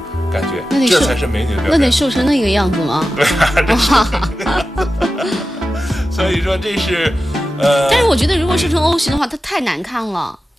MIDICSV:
0, 0, Header, 1, 5, 480
1, 0, Start_track
1, 0, Tempo, 576923
1, 1070, Time_signature, 4, 2, 24, 8
1, 7635, End_track
2, 0, Start_track
2, 0, Title_t, "Ambient pad"
2, 0, Program_c, 0, 92
2, 0, Note_on_c, 0, 59, 84
2, 0, Note_on_c, 0, 64, 79
2, 0, Note_on_c, 0, 67, 93
2, 1051, Note_off_c, 0, 59, 0
2, 1051, Note_off_c, 0, 67, 0
2, 1068, Note_on_c, 0, 65, 76
2, 1069, Note_on_c, 0, 62, 77
2, 1069, Note_on_c, 0, 69, 89
2, 1070, Note_on_c, 0, 50, 82
2, 2970, Note_off_c, 0, 62, 0
2, 2970, Note_off_c, 0, 65, 0
2, 2970, Note_off_c, 0, 69, 0
2, 2971, Note_off_c, 0, 50, 0
2, 2991, Note_on_c, 0, 57, 87
2, 2991, Note_on_c, 0, 61, 76
2, 4891, Note_off_c, 0, 57, 0
2, 4891, Note_off_c, 0, 61, 0
2, 4909, Note_on_c, 0, 69, 91
2, 4910, Note_on_c, 0, 50, 82
2, 4910, Note_on_c, 0, 62, 77
2, 4910, Note_on_c, 0, 65, 75
2, 6810, Note_off_c, 0, 69, 0
2, 6811, Note_off_c, 0, 50, 0
2, 6811, Note_off_c, 0, 62, 0
2, 6811, Note_off_c, 0, 65, 0
2, 6829, Note_on_c, 0, 59, 84
2, 6829, Note_on_c, 0, 67, 97
2, 7635, Note_off_c, 0, 59, 0
2, 7635, Note_off_c, 0, 64, 0
2, 7635, Note_off_c, 0, 67, 0
2, 7635, End_track
3, 0, Start_track
3, 0, Title_t, "Synth stab"
3, 0, Program_c, 1, 62
3, 348, Note_on_c, 1, 55, 79
3, 350, Note_on_c, 1, 59, 73
3, 351, Note_on_c, 1, 67, 95
3, 451, Note_off_c, 1, 55, 0
3, 452, Note_off_c, 1, 59, 0
3, 453, Note_off_c, 1, 67, 0
3, 829, Note_on_c, 1, 55, 88
3, 831, Note_on_c, 1, 59, 79
3, 833, Note_on_c, 1, 62, 94
3, 931, Note_off_c, 1, 55, 0
3, 932, Note_off_c, 1, 59, 0
3, 933, Note_off_c, 1, 62, 0
3, 1308, Note_on_c, 1, 53, 83
3, 1310, Note_on_c, 1, 62, 81
3, 1312, Note_on_c, 1, 64, 91
3, 1411, Note_off_c, 1, 53, 0
3, 1412, Note_off_c, 1, 62, 0
3, 1413, Note_off_c, 1, 64, 0
3, 1788, Note_on_c, 1, 53, 81
3, 1790, Note_on_c, 1, 62, 79
3, 1791, Note_on_c, 1, 64, 94
3, 1891, Note_off_c, 1, 53, 0
3, 1892, Note_off_c, 1, 62, 0
3, 1892, Note_off_c, 1, 64, 0
3, 2267, Note_on_c, 1, 53, 78
3, 2270, Note_on_c, 1, 62, 74
3, 2271, Note_on_c, 1, 64, 91
3, 2370, Note_off_c, 1, 53, 0
3, 2372, Note_off_c, 1, 62, 0
3, 2372, Note_off_c, 1, 64, 0
3, 2748, Note_on_c, 1, 53, 89
3, 2750, Note_on_c, 1, 62, 82
3, 2751, Note_on_c, 1, 64, 94
3, 2851, Note_off_c, 1, 53, 0
3, 2852, Note_off_c, 1, 62, 0
3, 2852, Note_off_c, 1, 64, 0
3, 3228, Note_on_c, 1, 57, 83
3, 3230, Note_on_c, 1, 61, 81
3, 3231, Note_on_c, 1, 64, 92
3, 3331, Note_off_c, 1, 57, 0
3, 3332, Note_off_c, 1, 61, 0
3, 3332, Note_off_c, 1, 64, 0
3, 3708, Note_on_c, 1, 57, 84
3, 3709, Note_on_c, 1, 61, 80
3, 3711, Note_on_c, 1, 64, 94
3, 3811, Note_off_c, 1, 57, 0
3, 3811, Note_off_c, 1, 61, 0
3, 3812, Note_off_c, 1, 64, 0
3, 4188, Note_on_c, 1, 57, 78
3, 4189, Note_on_c, 1, 61, 74
3, 4192, Note_on_c, 1, 67, 90
3, 4291, Note_off_c, 1, 57, 0
3, 4291, Note_off_c, 1, 61, 0
3, 4293, Note_off_c, 1, 67, 0
3, 4667, Note_on_c, 1, 57, 91
3, 4669, Note_on_c, 1, 61, 83
3, 4671, Note_on_c, 1, 64, 93
3, 4771, Note_off_c, 1, 57, 0
3, 4771, Note_off_c, 1, 61, 0
3, 4772, Note_off_c, 1, 64, 0
3, 5148, Note_on_c, 1, 53, 85
3, 5149, Note_on_c, 1, 62, 80
3, 5151, Note_on_c, 1, 64, 91
3, 5251, Note_off_c, 1, 53, 0
3, 5251, Note_off_c, 1, 62, 0
3, 5252, Note_off_c, 1, 64, 0
3, 5627, Note_on_c, 1, 53, 81
3, 5629, Note_on_c, 1, 62, 75
3, 5631, Note_on_c, 1, 64, 94
3, 5730, Note_off_c, 1, 53, 0
3, 5731, Note_off_c, 1, 62, 0
3, 5732, Note_off_c, 1, 64, 0
3, 6108, Note_on_c, 1, 53, 81
3, 6109, Note_on_c, 1, 62, 71
3, 6111, Note_on_c, 1, 67, 91
3, 6211, Note_off_c, 1, 53, 0
3, 6211, Note_off_c, 1, 62, 0
3, 6212, Note_off_c, 1, 67, 0
3, 6587, Note_on_c, 1, 53, 90
3, 6589, Note_on_c, 1, 62, 82
3, 6590, Note_on_c, 1, 67, 98
3, 6690, Note_off_c, 1, 53, 0
3, 6691, Note_off_c, 1, 62, 0
3, 6692, Note_off_c, 1, 67, 0
3, 7067, Note_on_c, 1, 55, 84
3, 7069, Note_on_c, 1, 59, 77
3, 7071, Note_on_c, 1, 64, 92
3, 7171, Note_off_c, 1, 55, 0
3, 7171, Note_off_c, 1, 59, 0
3, 7172, Note_off_c, 1, 64, 0
3, 7547, Note_on_c, 1, 55, 82
3, 7548, Note_on_c, 1, 59, 78
3, 7550, Note_on_c, 1, 64, 94
3, 7635, Note_off_c, 1, 55, 0
3, 7635, Note_off_c, 1, 59, 0
3, 7635, Note_off_c, 1, 64, 0
3, 7635, End_track
4, 0, Start_track
4, 0, Title_t, "Sub bass"
4, 0, Program_c, 2, 38
4, 108, Note_on_c, 2, 40, 102
4, 330, Note_off_c, 2, 40, 0
4, 830, Note_on_c, 2, 36, 94
4, 1050, Note_off_c, 2, 36, 0
4, 1069, Note_on_c, 2, 38, 114
4, 1407, Note_off_c, 2, 38, 0
4, 1437, Note_on_c, 2, 38, 103
4, 1657, Note_off_c, 2, 38, 0
4, 1789, Note_on_c, 2, 38, 79
4, 1906, Note_off_c, 2, 38, 0
4, 2029, Note_on_c, 2, 38, 97
4, 2250, Note_off_c, 2, 38, 0
4, 2749, Note_on_c, 2, 31, 86
4, 2989, Note_on_c, 2, 33, 102
4, 3002, Note_off_c, 2, 31, 0
4, 3327, Note_off_c, 2, 33, 0
4, 3357, Note_on_c, 2, 33, 102
4, 3578, Note_off_c, 2, 33, 0
4, 3710, Note_on_c, 2, 31, 92
4, 3827, Note_off_c, 2, 31, 0
4, 3950, Note_on_c, 2, 33, 99
4, 4170, Note_off_c, 2, 33, 0
4, 4669, Note_on_c, 2, 37, 89
4, 4890, Note_off_c, 2, 37, 0
4, 4909, Note_on_c, 2, 38, 114
4, 5247, Note_off_c, 2, 38, 0
4, 5274, Note_on_c, 2, 38, 92
4, 5496, Note_off_c, 2, 38, 0
4, 5628, Note_on_c, 2, 38, 93
4, 5746, Note_off_c, 2, 38, 0
4, 5868, Note_on_c, 2, 38, 102
4, 6089, Note_off_c, 2, 38, 0
4, 6590, Note_on_c, 2, 38, 91
4, 6810, Note_off_c, 2, 38, 0
4, 6829, Note_on_c, 2, 40, 109
4, 7167, Note_off_c, 2, 40, 0
4, 7196, Note_on_c, 2, 40, 106
4, 7417, Note_off_c, 2, 40, 0
4, 7550, Note_on_c, 2, 38, 85
4, 7635, Note_off_c, 2, 38, 0
4, 7635, End_track
5, 0, Start_track
5, 0, Title_t, "Drums"
5, 589, Note_on_c, 9, 37, 87
5, 589, Note_on_c, 9, 38, 105
5, 672, Note_off_c, 9, 37, 0
5, 672, Note_off_c, 9, 38, 0
5, 1792, Note_on_c, 9, 38, 103
5, 1875, Note_off_c, 9, 38, 0
5, 2270, Note_on_c, 9, 38, 64
5, 2353, Note_off_c, 9, 38, 0
5, 2509, Note_on_c, 9, 37, 85
5, 2509, Note_on_c, 9, 38, 101
5, 2592, Note_off_c, 9, 37, 0
5, 2592, Note_off_c, 9, 38, 0
5, 4189, Note_on_c, 9, 38, 62
5, 4272, Note_off_c, 9, 38, 0
5, 4428, Note_on_c, 9, 37, 87
5, 4428, Note_on_c, 9, 38, 105
5, 4511, Note_off_c, 9, 37, 0
5, 4511, Note_off_c, 9, 38, 0
5, 4909, Note_on_c, 9, 36, 92
5, 4992, Note_off_c, 9, 36, 0
5, 5275, Note_on_c, 9, 36, 90
5, 5358, Note_off_c, 9, 36, 0
5, 5631, Note_on_c, 9, 38, 102
5, 5715, Note_off_c, 9, 38, 0
5, 5868, Note_on_c, 9, 36, 81
5, 5951, Note_off_c, 9, 36, 0
5, 6109, Note_on_c, 9, 38, 64
5, 6192, Note_off_c, 9, 38, 0
5, 6347, Note_on_c, 9, 37, 84
5, 6347, Note_on_c, 9, 38, 108
5, 6431, Note_off_c, 9, 37, 0
5, 6431, Note_off_c, 9, 38, 0
5, 6829, Note_on_c, 9, 36, 93
5, 6912, Note_off_c, 9, 36, 0
5, 7550, Note_on_c, 9, 36, 88
5, 7633, Note_off_c, 9, 36, 0
5, 7635, End_track
0, 0, End_of_file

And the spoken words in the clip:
感觉，那这才是美女的标准。那得准。瘦成那个样子吗？对所以说这是，呃，但是我觉得，如果瘦成 O 型的话，它太难看了。